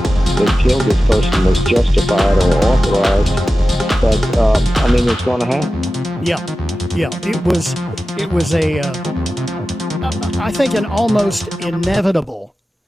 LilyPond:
<<
  \new Staff \with { instrumentName = "Synth drone" } { \time 4/4 \key f \minor \tempo 4 = 140 <f f'>1~ | <f f'>1~ | <f f'>1 | <f f'>1~ |
<f f'>1~ | <f f'>1~ | <f f'>1 | }
  \new Staff \with { instrumentName = "Supersaw synth" } { \clef bass \time 4/4 \key f \minor <f aes c'>4 <f aes c'>8 r2 r8 | r4 <f aes c'>2.~ | <f aes c'>4 <f aes c'>8 r2 r8 | r4 <f aes c'>2.~ |
<f aes c'>4 <f aes c'>8 r2 r8 | r4 <f aes c'>2.~ | <f aes c'>4 <f aes c'>8 r2 r8 | }
  \new Staff \with { instrumentName = "Acid bass" } { \clef bass \time 4/4 \key f \minor f,16 f,16 f16 f16 ees16 ees,16 aes,16 c16 f16 f,16 f,16 f16 ees16 ees,16 aes,16 f,16 | f,16 f,16 f16 f16 ees16 ees,16 aes,16 c16 f16 f,16 f,16 f16 ees16 ees,16 aes,16 f,16 | f,16 f,16 f16 f16 ees16 ees,16 aes,16 c16 f16 f,16 f,16 f16 ees16 ees,16 aes,16 f,16 | f,16 f,16 f16 f16 ees16 ees,16 aes,16 c16 f16 f,16 f,16 f16 ees16 ees,16 aes,16 f,16 |
f,16 f,16 f16 f16 ees16 ees,16 aes,16 c16 f16 f,16 f,16 f16 ees16 ees,16 aes,16 f,16 | f,16 f,16 f16 f16 ees16 ees,16 aes,16 c16 f16 f,16 f,16 f16 ees16 ees,16 aes,16 f,16 | f,16 f,16 f16 f16 ees16 ees,16 aes,16 c16 f16 f,16 f,16 f16 f16 f16 f,,16 c16 | }
  \new Staff \with { instrumentName = "808-style bass" } { \clef bass \time 4/4 \key f \minor r16 f,,16 f,,16 r8 f,,16 f,,16 r8 f,,16 f,,16 r8 f,,16 f,,16 r16 | r16 f,,16 f,,16 r8 f,,16 f,,16 r8 f,,16 f,,16 r8 f,,16 f,,16 r16 | r16 f,,16 f,,16 r8 f,,16 f,,16 r8 f,,16 f,,16 r8 f,,16 f,,16 r16 | r1 |
r1 | r1 | r1 | }
  \new DrumStaff \with { instrumentName = "Drums" } \drummode { \time 4/4 <hh bd cymr tamb>16 tamb16 <hho tamb>16 <hh ss tamb>16 <hc hh bd cymr tamb>16 tamb16 <hho tamb>16 <hh ss tamb>16 <hh bd cymr tamb>16 tamb16 <hho bd ss tamb>16 <hh tamb>16 <hc hh bd cymr tamb>16 tamb16 <hho tamb>16 <hh ss tamb>16 | <hh bd cymr tamb>16 tamb16 <hho tamb>16 <hh ss tamb>16 <hc hh bd cymr tamb>16 tamb16 <hho bd tamb>16 <hh ss tamb>16 <hh bd cymr tamb>16 tamb16 <hho ss tamb>16 <hh tamb>16 <hc hh bd cymr tamb>16 tamb16 <hho tamb>16 <hh ss tamb>16 | <hh bd cymr tamb>16 tamb16 <hho tamb>16 <hh ss tamb>16 <hc hh bd cymr tamb>16 tamb16 <hho tamb>16 <hh ss tamb>16 <hh bd cymr tamb>16 tamb16 <hho bd ss tamb>16 <hh tamb>16 <hc hh bd cymr tamb>16 <hc tamb>16 <hho tamb>16 <hc hh tamb>16 | hh8 hh16 hh16 hh8 hh16 hh16 hh8 hh16 hh16 hh8 hh16 hh16 |
hh8 hh16 hh16 hh8 hh16 hh16 hh8 hh16 hh16 hh8 hh16 hh16 | hh8 hh16 hh16 hh8 hh16 hh16 hh8 hh16 hh16 hh8 hh16 hh16 | hh8 hh16 hh16 hh8 hh16 hh16 hh8 hh16 hh16 hh8 hh16 hh16 | }
>>